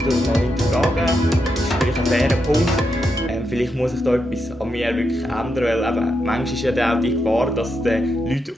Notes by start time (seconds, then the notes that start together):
Already playing: G#3 C#4 E4 B4
0.00 B3, closed hi-hat
0.10 open hi-hat, djembe tone
0.25 C#2, closed hi-hat
0.35 G#1 B4, kick, closed hi-hat, djembe tone
0.59 C#2, mid tom, open hi-hat, djembe tone
0.73 closed hi-hat
0.83 G#3 C#4 E4 B4, kick, cross-stick, closed hi-hat, djembe tone
0.97 B3, mid tom
1.08 E4, open hi-hat, djembe tone
1.22 E2 G#4
1.32 C#2 G#3 C#4 E4 B4, kick, closed hi-hat, djembe tone
1.46 G#3, cross-stick, closed hi-hat
1.56 open hi-hat, djembe tone
1.71 C#2, closed hi-hat, djembe slap
1.81 C#4, kick, cross-stick, closed hi-hat, mid tom, djembe tone
1.95 B3, closed hi-hat, djembe slap
2.05 open hi-hat, djembe tone
2.20 C#2, closed hi-hat
2.29 G#3 C#4 E4 B4, kick, closed hi-hat, djembe tone
2.44 closed hi-hat
2.54 B1 E4, mid tom, open hi-hat, djembe tone
2.67 B1 G#3 C#4 E4 B4 C#5, open hi-hat, djembe slap
2.78 B3 C#5, kick, cross-stick, closed hi-hat, djembe tone
2.93 G#3, closed hi-hat
3.03 G#3, kick, open hi-hat, djembe tone
3.17 E4, closed hi-hat
3.27 C#2 C#3 G#3 B3 C#4 E4 B4 E5
3.42 G#3
3.76 C#4 F#5
3.90 B3
4.25 B4 E5
4.64 F#5
4.73 G#3 C#4 E4 B4
4.88 B3
4.98 E4 E5
5.12 G#4
5.22 G#3 C#4 E4 B4
5.37 G#3
5.71 C#4 E5
5.85 B3
5.96 G#5
6.20 G#3 C#4 E4 B4
6.68 C#4 C#5
6.83 B3
6.93 E4
7.08 G#4
7.17 G#3 C#4 E4 B4 E5
7.32 G#3
7.66 C#4 F#5
7.81 B3
8.15 B4 G#5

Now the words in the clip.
tue das mal hinterfragen, ist vielleicht ein fairer Punkt, ähm, vielleicht muss ich da etwas an mir wirklich ändern, weil eben, manchmal ist ja dann auch die Gefahr, dass die Leute